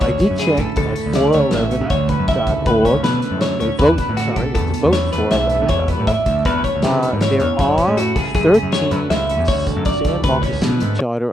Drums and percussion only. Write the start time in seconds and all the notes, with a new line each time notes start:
0.01 kick, closed hi-hat
0.20 kick, closed hi-hat
0.38 closed hi-hat
0.57 kick, closed hi-hat
0.76 kick, closed hi-hat
0.96 closed hi-hat
1.13 snare, closed hi-hat
1.33 closed hi-hat
1.51 snare, closed hi-hat
1.71 closed hi-hat
1.90 kick, closed hi-hat
2.09 kick, closed hi-hat
2.28 kick, snare, closed hi-hat
2.47 kick, closed hi-hat
2.66 kick, closed hi-hat
2.85 kick, closed hi-hat
3.04 snare, closed hi-hat
3.22 closed hi-hat
3.41 snare, closed hi-hat
3.60 closed hi-hat
3.79 kick, closed hi-hat
3.98 kick, snare, closed hi-hat
4.17 snare, closed hi-hat
4.36 kick, closed hi-hat
4.55 kick, closed hi-hat
4.74 closed hi-hat
4.93 snare, closed hi-hat
5.13 closed hi-hat
5.31 snare, closed hi-hat
5.49 closed hi-hat
5.68 kick, closed hi-hat
5.88 kick, closed hi-hat
6.07 kick, closed hi-hat
6.26 kick, closed hi-hat
6.45 kick, snare, closed hi-hat
6.64 kick, closed hi-hat
6.82 snare, closed hi-hat
7.03 closed hi-hat
7.21 snare, closed hi-hat
7.40 closed hi-hat
7.59 kick, closed hi-hat
7.78 kick, snare, closed hi-hat
7.97 closed hi-hat
8.16 kick, snare, closed hi-hat
8.35 kick, closed hi-hat
8.54 closed hi-hat
8.72 snare, closed hi-hat
8.91 closed hi-hat
9.10 snare, closed hi-hat
9.29 closed hi-hat
9.48 kick, closed hi-hat
9.67 kick, closed hi-hat
9.85 kick, closed hi-hat
10.05 kick, snare, closed hi-hat
10.24 kick, closed hi-hat
10.43 kick, closed hi-hat
10.62 snare, closed hi-hat
10.80 closed hi-hat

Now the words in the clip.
I did check at 411.org. Okay, vote. I'm sorry, it's vote411.org. Uh, there are 13 San Marcos City Charter